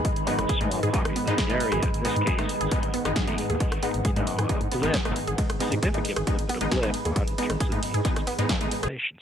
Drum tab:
RD |----------------|----------------|----------------|xxxxxxxxxxxxxxxx|
HH |xxoxxxoxxxoxxxox|xxoxxxoxxxoxxxox|xxoxxxoxxxoxxxox|xxoxxxoxxxoxxxox|
SD |---r-----r--o--r|-----r-----ro---|-r-----r----or--|-r-----r----or--|
BD |o---o---o---o---|o---o---o---o---|o---o---o---o---|o---o---o---o---|

RD |xxxxxxxxxxxxxxxx|
HH |xxoxxxoxxxoxxxox|
SD |---r-----r--o--r|
BD |o---o---o---o---|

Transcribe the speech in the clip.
uh, small populated area. In this case, it's going to be, you know, a blip, a significant blip, but a blip on terms of the existing population.